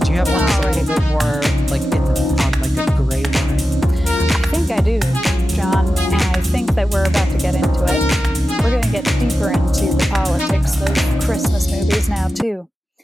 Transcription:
0.01 F3 C4 C#4 D#4, kick, closed hi-hat, cabasa
0.15 C#2, cabasa
0.25 A#4, open hi-hat, ride, cabasa
0.39 C#2, closed hi-hat, cabasa
0.49 kick, clap, closed hi-hat, cabasa
0.63 finger snap, closed hi-hat, cabasa
0.73 C#2, open hi-hat, ride, cabasa
0.86 G#4, closed hi-hat, cabasa
0.96 C#2 D#4, kick, closed hi-hat, cabasa
1.20 A#2, finger snap, open hi-hat, ride, cabasa
1.34 muted fingered electric bass stroke, closed hi-hat, cabasa
1.44 C#3 F3 C4 C#4 D#4, kick, clap, closed hi-hat, cabasa
1.58 cabasa
1.68 C#2, open hi-hat, ride, cabasa
1.82 closed hi-hat, cabasa
1.91 C#2 F3 C4 C#4 D#4, kick, closed hi-hat, cabasa
2.05 C#2, cabasa
2.16 open hi-hat, ride, cabasa
2.29 C#2, closed hi-hat, cabasa
2.39 kick, clap, closed hi-hat, cabasa
2.53 finger snap, closed hi-hat, cabasa
2.63 C#2, open hi-hat, ride, cabasa
2.77 D#4, closed hi-hat, cabasa
2.87 C#3 D#4, kick, closed hi-hat, cabasa
3.11 C#2, open hi-hat, ride, cabasa
3.25 finger snap, closed hi-hat, cabasa
3.34 F3 C4 C#4 D#4, kick, clap, closed hi-hat, cabasa
3.48 C#2, cabasa
3.59 open hi-hat, ride, cabasa
3.72 closed hi-hat, cabasa
3.82 D#2 F#3 G#3 C#4 F4, kick, closed hi-hat, cabasa
3.96 D#2, cabasa
4.06 A#4, open hi-hat, ride, cabasa
4.20 D#2, closed hi-hat, cabasa
4.30 kick, clap, closed hi-hat, cabasa
4.44 finger snap, closed hi-hat, cabasa
4.54 D#2, open hi-hat, ride, cabasa
4.67 closed hi-hat, cabasa
4.78 D#2, kick, closed hi-hat, cabasa
5.01 C3, finger snap, open hi-hat, ride, cabasa
5.15 G#4, muted fingered electric bass stroke, closed hi-hat, cabasa
5.25 A#1 F#3 G#3 C#4 F4 G#4, kick, clap, closed hi-hat, cabasa
5.39 cabasa
5.49 D#2, open hi-hat, ride, cabasa
5.62 closed hi-hat, cabasa
5.72 D#2 F#3 G#3 C#4 F4, kick, closed hi-hat, cabasa
5.86 D#2, cabasa
5.96 G#4, open hi-hat, ride, cabasa
6.10 D#2 G#4, closed hi-hat, cabasa
6.20 kick, clap, closed hi-hat, cabasa
6.34 finger snap, closed hi-hat, cabasa
6.44 D#2, open hi-hat, ride, cabasa
6.58 closed hi-hat, cabasa
6.68 A#1, kick, closed hi-hat, cabasa
6.92 D#2, open hi-hat, ride, cabasa
7.05 finger snap, closed hi-hat, cabasa
7.15 F3 C4 C#4 D#4, kick, clap, closed hi-hat, cabasa
7.29 C#2, cabasa
7.39 open hi-hat, ride, cabasa
7.53 closed hi-hat, cabasa
7.62 C#2 F3 C4 C#4 D#4, kick, closed hi-hat, cabasa
7.77 C#2, cabasa
7.87 A#4, open hi-hat, ride, cabasa
8.01 C#2, closed hi-hat, cabasa
8.11 kick, clap, closed hi-hat, cabasa
8.25 finger snap, closed hi-hat, cabasa
8.35 C#2, open hi-hat, ride, cabasa
8.49 G#4, closed hi-hat, cabasa
8.59 C#2 D#4, kick, closed hi-hat, cabasa
8.83 A#2, finger snap, open hi-hat, ride, cabasa
8.96 muted fingered electric bass stroke, closed hi-hat, cabasa
9.06 C#3 F3 C4 C#4 D#4, kick, clap, closed hi-hat, cabasa
9.20 cabasa
9.30 C#2, open hi-hat, ride, cabasa
9.43 closed hi-hat, cabasa
9.53 C#2 F3 C4 C#4 D#4, kick, closed hi-hat, cabasa
9.67 C#2, closed hi-hat, cabasa
9.78 open hi-hat, ride, cabasa
9.91 C#2, closed hi-hat, cabasa
10.01 kick, clap, closed hi-hat, cabasa
10.15 finger snap, closed hi-hat, cabasa
10.25 C#2, open hi-hat, ride, cabasa
10.39 D#4, closed hi-hat, cabasa
10.49 C#3 D#4, kick, closed hi-hat, cabasa
10.63 closed hi-hat, cabasa
10.73 C#2, open hi-hat, ride, cabasa
10.87 finger snap, closed hi-hat, cabasa
10.96 F3 C4 C#4 D#4, kick, clap, closed hi-hat, cabasa
11.10 C#3, cabasa
11.20 C#2, open hi-hat, ride, cabasa
11.34 closed hi-hat, cabasa
11.44 D#2 F#3 G#3 C#4 F4, kick, closed hi-hat, crash
11.58 D#2
11.68 open hi-hat
11.82 D#2, closed hi-hat
11.92 kick, clap, closed hi-hat
12.06 closed hi-hat
12.16 D#2, open hi-hat
12.29 closed hi-hat

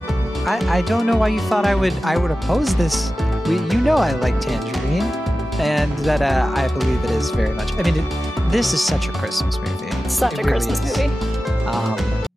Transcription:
Already playing: F#4 D5 D6
0.08 C2 F#3 A3 D4 A4 B5, kick, closed hi-hat
0.22 A3
0.35 C2 D4, open hi-hat
0.48 F#4, closed hi-hat
0.59 F#2 A4, kick, snare, closed hi-hat
0.74 F#3, closed hi-hat
0.86 F#2 F#3 A3 D4 F#4, open hi-hat
0.99 D4, closed hi-hat
1.11 F#2 F#4, kick, closed hi-hat
1.25 A4, closed hi-hat
1.37 F#2 F#3 F#4, open hi-hat
1.51 A3, closed hi-hat
1.64 C2 D4, kick, snare, closed hi-hat
1.77 C2 F#4
1.90 C2 A4, open hi-hat
2.03 F#3, closed hi-hat
2.14 A1 A2 G3 C4 E4 G4 A4 E5 A5, kick, closed hi-hat
2.29 A3
2.42 A1 C4, open hi-hat
2.55 E4, closed hi-hat
2.67 A1 G4, kick, snare, clap, closed hi-hat
2.80 G3, closed hi-hat
2.92 A1 A2 G3 A3 C4 E4 A4, open hi-hat
3.06 C4, closed hi-hat
3.18 A2 E4 A4, kick, closed hi-hat
3.32 G4, closed hi-hat
3.45 A2 G3, open hi-hat
3.58 A3, closed hi-hat
3.70 A1 C4 B4, kick, snare, clap, closed hi-hat
3.84 A1 E4
3.97 A1 G4, open hi-hat
4.10 G3, closed hi-hat
4.22 G1 A2 G3 C4 E4 A4 G5, kick, closed hi-hat
4.36 A3
4.47 G1 C4 G4, open hi-hat
4.62 E4, closed hi-hat
4.73 C2 F#4 G4, kick, snare, clap, closed hi-hat
4.88 G3, closed hi-hat
4.99 C2 A2 G3 A3 C4 E4 G4, open hi-hat
5.13 C4, closed hi-hat
5.26 A1 E4, kick, closed hi-hat
5.39 G4, closed hi-hat
5.52 A1 G3, open hi-hat
5.65 A3, closed hi-hat
5.78 A1 C4, kick, snare, clap, closed hi-hat
5.91 A1 E4
6.04 A1 G4, open hi-hat
6.17 G3, closed hi-hat
6.28 D2 F#3 A3 D4 F#4 A4 D5 A5 D6, kick, closed hi-hat
6.43 A3
6.56 D2 D4, open hi-hat
6.68 F#4, closed hi-hat
6.80 D2 A4, kick, snare, clap, closed hi-hat
6.94 F#3, closed hi-hat
7.06 D2 F#3 A3 D4 F#4 A4, open hi-hat
7.20 D4, closed hi-hat
7.33 D1 F#4, kick, closed hi-hat
7.46 A4, closed hi-hat
7.59 D1 F#3, open hi-hat
7.72 A3, closed hi-hat
7.85 D2 D4, kick, snare, clap, closed hi-hat
7.98 D2 F#4
8.11 D2 A4, open hi-hat
8.24 F#3, closed hi-hat
8.36 C2 F#3 A3 D4 A4, kick, closed hi-hat
8.50 A3, closed hi-hat
8.62 C2 D4, open hi-hat
8.76 F#4, closed hi-hat
8.88 F#2 A4, kick, snare, clap, closed hi-hat
9.01 F#3, closed hi-hat
9.14 F#2 F#3 A3 D4 F#4, open hi-hat
9.27 D4, closed hi-hat
9.40 F#2 F#4, kick, closed hi-hat
9.53 A4, closed hi-hat
9.66 F#2 F#3, open hi-hat
9.79 A3, closed hi-hat
9.92 C2 D4, snare, clap, closed hi-hat
10.05 C2 F#4, closed hi-hat
10.17 C2 A4, open hi-hat
10.31 F#3, closed hi-hat
10.42 A1 A2 G3 C4 E4 G4 A4 C5 E6, kick, closed hi-hat
10.57 A3
10.69 A1 C4, open hi-hat
10.82 E4, closed hi-hat
10.93 A1 G4 A4, kick, snare, clap, closed hi-hat
11.08 G3, closed hi-hat
11.21 A1 A2 G3 A3 C4 E4 A4, open hi-hat
11.34 C4, closed hi-hat
11.45 A2 E4 C5, kick, closed hi-hat
11.60 G4, closed hi-hat
11.73 A2 G3, open hi-hat
11.86 A3, closed hi-hat
11.97 A1 C4 B4, kick, snare, clap, closed hi-hat
12.12 A1 E4
12.23 A4

